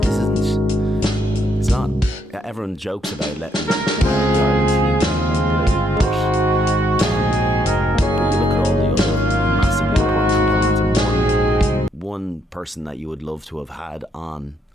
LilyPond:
<<
  \new Staff \with { instrumentName = "Horn section" } { \time 6/8 \key des \major \tempo 4. = 60 << { r2. | r2 r8 bes'8 | aes'4. f'4. | ges'4. aes'4 bes'8 |
aes'4 r8 f'4. | ges'4. aes'4 r8 | } \\ { r2. | r2. | <c' f'>4. <aes c'>4. | <c' ees'>4. <c' ees'>4. |
<des' ees'>4. <bes des'>4. | <c' ees'>4. <c' ees'>4. | } >> }
  \new Staff \with { instrumentName = "Tine electric piano" } { \time 6/8 \key des \major <aes c' des' ges' bes'>2. | r2. | <aes c' f' c''>2. | <aes ees' ges' c''>2. |
<ges bes ees' f' des''>2. | <aes ees' ges' bes' c''>2. | }
  \new Staff \with { instrumentName = "Tine electric piano" } { \clef bass \time 6/8 \key des \major aes,4. r4. | r2. | des4. r4. | aes,4. r4. |
r2. | aes,4. r4. | }
  \new Staff \with { instrumentName = "Fingered electric bass" } { \clef bass \time 6/8 \key des \major aes,,4. aes,,4 c,8 | r2. | des,4. ees,4 g,,8 | aes,,4. bes,,4 f,,8 |
ges,,4. aes,,4 g,,8 | aes,,4. bes,,4 c,8 | }
  \new DrumStaff \with { instrumentName = "Drums" } \drummode { \time 6/8 <hh bd>8 hh8 hh8 <hh sn>8 hh8 <hh bd>8 | <cymc bd>4. sn16 sn8 sn16 sn16 sn16 | <cymc bd>8 hh8 hh8 <hh sn>8 hh8 <hh bd>8 | <hh bd>8 hh8 hh8 <hh sn>8 hh8 hh8 |
<hh bd>8 hh8 hh8 <hh sn>8 hh8 <hh bd>8 | <hh bd>8 <hh sn>8 hh8 <hh sn>8 hh8 <hh bd>8 | }
>>